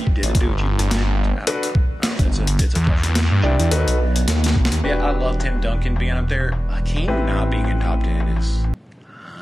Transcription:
0.07 kick
0.23 detuned saw bass A1, closed hi-hat
0.35 detuned saw bass G1, kick, closed hi-hat
0.79 detuned saw bass G1, cross-stick, closed hi-hat
0.91 snare, closed hi-hat
1.47 grand piano D4 F#4 A4 B4, closed hi-hat
1.63 closed hi-hat
1.75 kick
2.03 snare, closed hi-hat
2.19 detuned saw bass G1, kick, closed hi-hat
2.47 closed hi-hat
2.59 kick, closed hi-hat
2.75 detuned saw bass E2, closed hi-hat
2.87 kick
3.03 cross-stick, closed hi-hat
3.15 snare, closed hi-hat
3.31 detuned saw bass G2
3.43 detuned saw bass C2, grand piano D4 E4 G4 D5
3.59 detuned saw bass E2, closed hi-hat
3.71 detuned saw bass D#2, grand piano D#4 F#4 A4 B4, closed hi-hat
3.88 detuned saw bass B1, closed hi-hat
4.16 closed hi-hat
4.28 detuned saw bass D#2, snare, closed hi-hat
4.44 snare, closed hi-hat
4.56 detuned saw bass B1, kick
4.65 snare
4.72 detuned saw bass D#2, closed hi-hat
4.83 detuned saw bass E1, grand piano D4 F#4 G4 B4, closed hi-hat
5.40 closed hi-hat
5.56 closed hi-hat
5.96 closed hi-hat
6.12 closed hi-hat
6.40 closed hi-hat
6.52 closed hi-hat
6.96 closed hi-hat
7.08 detuned saw bass A1, grand piano C4 E4 G4 B4, closed hi-hat
7.14 closed hi-hat
7.17 closed hi-hat
7.24 closed hi-hat
7.27 closed hi-hat
7.32 closed hi-hat
7.64 closed hi-hat
7.80 closed hi-hat
8.20 closed hi-hat
8.36 closed hi-hat
8.64 closed hi-hat

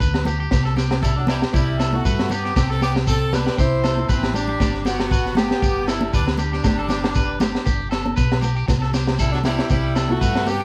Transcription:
0.00 fingered electric bass D2, clean electric guitar B4, kick, shekere
0.14 snare, low agogo
0.25 nylon-string guitar B3, clean electric guitar G4, low conga, shekere
0.40 clean electric guitar G4
0.51 fingered electric bass C2, nylon-string guitar B3, clean electric guitar G4, kick, snare, low agogo, shekere
0.65 clean electric guitar A4, snare
0.76 clean electric guitar G4, snare, low conga, shekere
0.91 nylon-string guitar C4, snare, low agogo
1.03 tenor saxophone G3, horn section E4, clean electric guitar A4, kick, shekere
1.16 tenor saxophone F#3, horn section D4
1.27 tenor saxophone G3, nylon-string guitar B3, horn section E4, clean electric guitar G4, snare, high conga, low conga, low agogo, shekere
1.42 snare
1.53 fingered electric bass C2, tenor saxophone G3, nylon-string guitar C4, horn section E4, clean electric guitar G4, kick, shekere
1.79 clean electric guitar A4, snare, low agogo, shekere
1.93 tenor saxophone A3, nylon-string guitar E4, horn section F#4, high conga
2.05 fingered electric bass G2, clean electric guitar B4, kick, shekere
2.19 snare, low agogo
2.30 nylon-string guitar G3, tenor saxophone B3, clean electric guitar G4, horn section G4, low conga, shekere
2.45 clean electric guitar G4, snare
2.56 fingered electric bass C2, nylon-string guitar B3, tenor saxophone C4, horn section G4, clean electric guitar G4, kick, snare, low agogo, shekere
2.70 tenor saxophone C4, clean electric guitar A4, horn section A4, snare
2.81 tenor saxophone B3, horn section G4, clean electric guitar G4, snare, low conga, shekere
2.95 nylon-string guitar C4, snare, low agogo
3.07 tenor saxophone C4, clean electric guitar A4, horn section A4, kick, shekere
3.33 nylon-string guitar B3, tenor saxophone D4, clean electric guitar G4, horn section B4, snare, high conga, low conga, low agogo, shekere
3.47 snare
3.57 fingered electric bass C2, nylon-string guitar C4, tenor saxophone E4, clean electric guitar G4, horn section C5, kick, shekere
3.84 clean electric guitar A4, snare, low conga, low agogo, shekere
3.97 nylon-string guitar E4, high conga
4.09 fingered electric bass A1, tenor saxophone E3, horn section C4, clean electric guitar B4, kick, high conga, shekere
4.22 snare, high conga, low agogo
4.34 tenor saxophone G3, nylon-string guitar C4, horn section D4, clean electric guitar G4, low conga, shekere
4.47 clean electric guitar G4, low conga
4.60 fingered electric bass G1, nylon-string guitar A3, clean electric guitar G4, kick, snare, low agogo, shekere
4.74 snare
4.85 tenor saxophone B3, horn section F#4, clean electric guitar G4, snare, low conga, shekere
4.99 nylon-string guitar B3, snare, low agogo
5.11 clean electric guitar B4, kick, shekere
5.26 snare
5.35 nylon-string guitar A3, tenor saxophone B3, horn section G4, clean electric guitar G4, snare, high conga, low conga, low agogo, shekere
5.51 snare
5.62 fingered electric bass G1, nylon-string guitar B3, clean electric guitar G4, kick, shekere
5.87 tenor saxophone G3, horn section E4, clean electric guitar A4, snare, low agogo, shekere
6.01 nylon-string guitar D4, high conga
6.14 fingered electric bass D2, tenor saxophone G3, horn section D4, clean electric guitar B4, kick, shekere
6.27 snare, low agogo
6.37 tenor saxophone G3, nylon-string guitar B3, horn section D4, clean electric guitar G4, low conga, shekere
6.53 clean electric guitar G4, snare
6.64 fingered electric bass G1, nylon-string guitar A3, clean electric guitar G4, kick, snare, low agogo, shekere
6.79 clean electric guitar A4
6.89 clean electric guitar G4, snare, low conga, shekere
7.04 nylon-string guitar B3, snare, low agogo
7.15 clean electric guitar B4, kick, shekere
7.40 nylon-string guitar A3, clean electric guitar G4, snare, high conga, low conga, low agogo, shekere
7.55 snare
7.66 fingered electric bass G1, nylon-string guitar B3, clean electric guitar G4, kick, shekere
7.91 clean electric guitar A4, snare, low agogo, shekere
8.05 nylon-string guitar D4, high conga
8.16 fingered electric bass B1, clean electric guitar B4, kick, snare, shekere
8.32 snare, low agogo
8.41 nylon-string guitar B3, clean electric guitar G4, low conga, shekere
8.56 clean electric guitar G4
8.68 fingered electric bass C2, nylon-string guitar B3, muted clean electric guitar stroke, kick, snare, low agogo, shekere
8.82 clean electric guitar A4, snare
8.93 clean electric guitar G4, snare, low conga, shekere
9.07 nylon-string guitar C4, snare, low agogo
9.19 tenor saxophone G3, horn section E4, clean electric guitar A4, kick, shekere
9.32 tenor saxophone F#3, horn section D4, snare
9.44 tenor saxophone G3, nylon-string guitar B3, horn section E4, clean electric guitar G4, snare, high conga, low conga, low agogo, shekere
9.59 snare
9.70 fingered electric bass C2, tenor saxophone G3, nylon-string guitar C4, horn section E4, clean electric guitar G4, kick, shekere
9.95 clean electric guitar A4, snare, low agogo, shekere
10.09 tenor saxophone A3, nylon-string guitar E4, horn section F#4, high conga
10.21 fingered electric bass G2, clean electric guitar B4, kick, shekere
10.35 snare, low agogo
10.46 tenor saxophone B3, nylon-string guitar C4, clean electric guitar G4, horn section G4, low conga, shekere
10.61 clean electric guitar G4

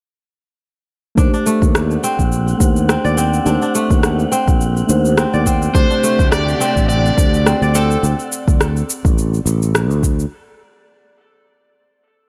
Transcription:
1.15 fretless electric bass D#2, synth keys A3 D4 G4, kora D4, synth texture F#5, kick, shaker
1.19 synth keys C5
1.34 kora D4, shaker
1.46 kora A3, shaker
1.62 fretless electric bass D#2, kick, shaker
1.75 cross-stick, shaker
1.91 shaker
2.04 kora C4, shaker
2.19 fretless electric bass A#1, kick, shaker
2.32 shaker
2.48 shaker
2.58 fretless electric bass D#2, synth keys A3 D4 G4, kick, shaker
2.62 synth keys C5
2.76 shaker
2.89 kora C4, cross-stick, shaker
3.04 fretless electric bass D#2, kora D5, shaker
3.17 kora C4, shaker
3.34 shaker
3.44 fretless electric bass D#2, synth keys A3 D4 G4 C5, kora D4, shaker
3.62 kora D4, shaker
3.75 kora A3, shaker
3.90 fretless electric bass D#2, kick, shaker
4.03 cross-stick, shaker
4.19 shaker
4.32 kora C4, shaker
4.48 fretless electric bass A#1, kick, shaker
4.61 shaker
4.77 shaker
4.86 fretless electric bass D#2, synth keys A3 D4 G4, shaker
4.90 synth keys C5
5.05 shaker
5.17 kora C4, cross-stick, shaker
5.34 fretless electric bass D#2, kora D5, shaker
5.46 kora C4, kick, shaker
5.62 shaker
5.73 fretless electric bass D2, string section C3 A3 D4 G4, synth keys A3 D4 G4 C5, kora D4, electric slide guitar C5, kick, shaker
5.90 kora D4, shaker
6.03 kora A3, shaker
6.19 fretless electric bass D2, kick, shaker
6.32 electric slide guitar D5, cross-stick, shaker
6.48 shaker
6.60 kora C4, shaker
6.76 fretless electric bass A1, kick, shaker
6.89 electric slide guitar D5, shaker
7.06 shaker
7.16 fretless electric bass D2, synth keys A3 D4 G4 C5, kick, shaker
7.34 shaker
7.46 kora C4, cross-stick, shaker
7.62 fretless electric bass D2, kora D5, shaker
7.75 kora C4, electric slide guitar A4, shaker
7.91 shaker
8.03 fretless electric bass D2, shaker
8.20 shaker
8.32 shaker
8.48 fretless electric bass D2, kick, shaker
8.61 cross-stick, shaker
8.77 shaker
8.90 shaker
9.05 fretless electric bass A1, kick, shaker
9.18 shaker
9.34 shaker
9.46 fretless electric bass A1, shaker
9.63 shaker
9.75 cross-stick, shaker
9.90 fretless electric bass D2, shaker
10.03 kick, shaker
10.20 shaker

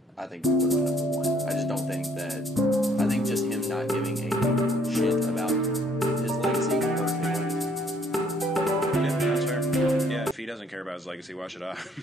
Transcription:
0.44 synth keys D3 C4 F4 E5, shaker
0.60 shaker
0.70 synth keys D3 C4 F4 D5, shaker
0.87 shaker
0.97 shaker
1.13 shaker
1.23 synth keys D3 C4 F4 E5, shaker
1.40 shaker
1.51 shaker
1.77 shaker
1.93 shaker
2.04 shaker
2.19 shaker
2.30 shaker
2.46 shaker
2.56 synth keys A#2 G#3 C#4 C5, shaker
2.72 shaker
2.83 shaker
2.98 synth keys A#2 G#3 C#4 G4, shaker
3.10 shaker
3.25 shaker
3.36 shaker
3.52 shaker
3.63 shaker
3.89 cross-stick, shaker
4.05 shaker
4.16 shaker
4.31 cross-stick, shaker
4.42 synth keys C3 A#3 D#4 D5, cross-stick, shaker
4.58 cross-stick, shaker
4.69 shaker
4.85 shaker
4.95 synth keys C3 A#3 D#4 A4, shaker
5.11 shaker
5.22 shaker
5.37 shaker
5.48 synth keys C3 A#3 D#4 A4, shaker
5.64 shaker
5.75 shaker
6.02 cross-stick, shaker
6.17 shaker
6.28 synth keys D5 A#5, shaker
6.43 synth keys A#4 G5, cross-stick, shaker
6.54 cross-stick, shaker
6.70 synth keys G4 D#5, shaker
6.81 synth keys E3 D4 G4 F#5, shaker
6.97 shaker
7.08 shaker
7.23 synth keys E3 D4 G4 F#5, shaker
7.35 shaker
7.50 shaker
7.61 shaker
7.76 shaker
7.88 shaker
8.03 shaker
8.14 cross-stick, shaker
8.29 shaker
8.41 synth keys B4 G5, shaker
8.56 synth keys C#5 A5, cross-stick, shaker
8.67 synth keys D5 B5, cross-stick, shaker
8.82 synth keys B4 G5, cross-stick, shaker
8.93 synth keys D3 C4 F4 E5, shaker
9.09 shaker
9.20 synth keys D3 C4 F4 D5, shaker
9.36 shaker
9.47 shaker
9.62 shaker
9.73 synth keys D3 C4 E4 C5, shaker
9.81 synth keys F4
9.89 shaker
10.00 shaker
10.27 cross-stick, shaker

